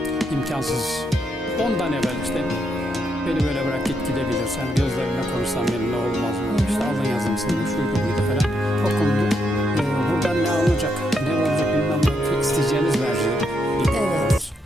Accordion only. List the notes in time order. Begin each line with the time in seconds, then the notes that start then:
Already playing: D#3 A#3 F#4 D#5
1.11 F2 F3 D#4 C5
4.78 F#2 F#3 G#4 A#4
6.59 G#2 G#3 D#4 C5
8.41 G#2 G#3 F#4 C5
12.02 C#3 F4 A#4
13.84 G#4